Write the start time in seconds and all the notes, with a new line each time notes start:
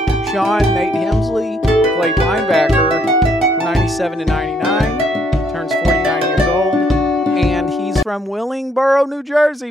Already playing: E4
0.07 A2 G4 G5, kick
0.27 A5
0.42 E4 G5
0.60 A2 G4 G5, kick
0.93 E4
1.11 A2, kick
1.63 A2 G4, kick
1.68 A4
1.84 B4
2.03 C#5
2.17 A2 G4 B4, kick
2.37 C#5
2.50 E4 E5
2.69 A2 G4 C#5, kick
2.91 E5
3.04 E4 F#5
3.22 A2 E5, kick
3.41 F#5
3.60 A5
3.75 A2 G4 A5, kick
4.27 D3 F#4, kick
4.62 D4 C5
4.80 D3 F#4 D5, kick
5.00 E5
5.15 D4
5.32 D3, kick
5.71 E5
5.85 D3 F#4 E5, kick
6.05 D5
6.21 C5
6.37 D3 F#4 D5, kick
6.73 D4
6.90 D3 F#4, kick
7.26 D4
7.42 D3, kick
7.95 D3 F#4 D5, kick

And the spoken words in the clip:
Sean, Nate Hemsley played linebacker from 97 to 99 turns 49 years old, and he's from Willingboro, New Jersey.